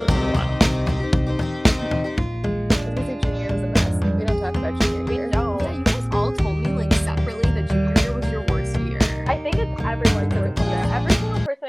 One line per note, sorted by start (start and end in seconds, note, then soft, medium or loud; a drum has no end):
0.08 0.30 C2 loud
0.08 0.35 C3 medium
0.08 0.33 D#3 medium
0.08 0.34 C4 medium
0.08 0.36 D#4 medium
0.08 0.36 G4 loud
0.08 kick loud
0.08 floor tom medium
0.34 0.56 C2 medium
0.34 0.61 D#3 medium
0.34 0.61 C4 medium
0.34 0.62 D#4 medium
0.34 0.62 G4 medium
0.34 floor tom medium
0.61 1.03 C2 medium
0.61 0.87 C3 medium
0.61 0.85 D#3 medium
0.61 0.86 C4 medium
0.61 0.87 D#4 medium
0.61 0.88 G4 medium
0.61 kick loud
0.61 snare loud
0.61 floor tom medium
0.86 1.00 D#3 medium
0.86 1.00 C4 medium
0.86 1.00 D#4 medium
0.86 0.99 G4 medium
0.86 floor tom medium
1.00 1.28 C4 soft
1.00 1.27 D#4 soft
1.00 1.25 G4 soft
1.13 1.34 C2 medium
1.13 kick loud
1.13 floor tom medium
1.26 1.39 C4 soft
1.26 1.40 D#4 soft
1.26 1.39 G4 medium
1.39 1.65 D#3 medium
1.39 1.66 C4 medium
1.39 1.66 D#4 medium
1.39 1.67 G4 medium
1.39 floor tom medium
1.65 2.05 C3 medium
1.65 2.05 D#3 medium
1.65 2.06 C4 medium
1.65 2.05 D#4 medium
1.65 2.03 G4 medium
1.65 kick loud
1.65 snare loud
1.65 floor tom medium
1.91 floor tom medium
2.04 2.19 C4 soft
2.04 2.18 D#4 medium
2.04 2.18 G4 medium
2.17 3.03 A#1 medium
2.17 2.65 A#2 medium
2.17 2.96 F4 medium
2.17 kick medium
2.17 floor tom medium
2.44 3.48 G#3 medium
2.44 floor tom medium
2.70 3.17 F3 medium
2.70 3.22 D4 soft
2.70 kick loud
2.70 snare medium
2.70 floor tom medium
2.96 4.25 F4 soft
2.96 floor tom medium
3.23 3.44 A#1 medium
3.23 3.70 F2 medium
3.23 4.25 D4 medium
3.23 kick medium
3.23 floor tom medium
3.49 3.70 A#1 medium
3.49 4.25 G#3 medium
3.49 floor tom medium
3.75 4.18 F2 medium
3.75 4.01 G#2 medium
3.75 kick medium
3.75 snare medium
3.75 floor tom medium
4.02 4.27 G2 medium
4.02 floor tom medium
4.28 5.14 F1 medium
4.28 4.75 F2 medium
4.28 4.81 G#4 medium
4.28 kick medium
4.28 floor tom medium
4.54 5.59 C4 medium
4.54 floor tom medium
4.80 5.28 F3 medium
4.80 5.07 G#4 medium
4.80 kick medium
4.80 snare medium
4.80 floor tom medium
5.07 5.32 G#4 soft
5.07 floor tom medium
5.33 5.55 F1 medium
5.33 5.80 C3 medium
5.33 6.11 G#4 medium
5.33 kick medium
5.33 floor tom medium
5.60 5.81 F1 medium
5.60 6.36 C4 medium
5.60 floor tom medium
5.86 6.28 A#1 medium
5.86 6.33 F3 medium
5.86 kick loud
5.86 snare loud
5.86 floor tom medium
6.12 6.36 G#4 medium
6.12 floor tom medium
6.38 7.24 D#2 medium
6.38 6.86 D#2 medium
6.38 7.17 G4 medium
6.38 kick medium
6.38 floor tom medium
6.65 7.69 G3 soft
6.65 floor tom medium
6.91 7.38 D#3 medium
6.91 7.43 A#3 medium
6.91 kick medium
6.91 snare medium
6.91 floor tom medium
7.17 8.45 G4 medium
7.17 floor tom medium
7.43 7.65 D#2 medium
7.43 7.90 A#2 medium
7.43 8.22 A#3 medium
7.43 kick medium
7.43 floor tom medium
7.70 7.91 D#2 medium
7.70 8.75 G3 medium
7.70 floor tom medium
7.96 8.38 C#2 medium
7.96 8.43 D#3 medium
7.96 kick loud
7.96 snare loud
7.96 floor tom medium
8.22 8.74 A#3 medium
8.22 floor tom medium
8.48 9.33 C2 medium
8.48 8.96 C3 medium
8.48 9.25 G4 medium
8.48 kick medium
8.48 floor tom medium
8.75 9.79 A#3 medium
8.75 floor tom medium
9.00 9.48 D#3 medium
9.00 9.52 D#4 medium
9.00 kick medium
9.00 snare loud
9.00 floor tom medium
9.26 10.54 G4 soft
9.26 floor tom medium
9.52 9.74 C2 medium
9.52 10.00 G2 medium
9.52 10.55 D#4 medium
9.52 kick loud
9.52 floor tom medium
9.78 10.00 C2 medium
9.78 10.55 A#3 medium
9.78 floor tom medium
10.05 10.48 G2 medium
10.05 10.32 D3 medium
10.05 kick medium
10.05 snare loud
10.05 floor tom medium
10.31 10.58 C3 medium
10.31 floor tom medium
10.56 11.42 A#1 medium
10.56 10.83 A#2 medium
10.56 10.81 F3 medium
10.56 10.82 G#3 medium
10.56 10.83 D4 medium
10.56 10.84 G#4 medium
10.56 kick medium
10.56 floor tom medium
10.82 11.07 F3 medium
10.82 11.08 G#3 medium
10.82 11.09 D4 medium
10.82 11.09 G#4 medium
10.82 floor tom medium
11.08 11.35 A#2 medium
11.08 11.33 F3 medium
11.08 11.34 G#3 medium
11.08 11.35 D4 medium
11.08 11.36 G#4 medium
11.08 kick loud
11.08 snare loud
11.08 floor tom medium
11.34 11.46 F3 medium
11.34 11.46 G#3 medium
11.34 11.46 D4 medium
11.34 11.46 G#4 medium
11.34 floor tom medium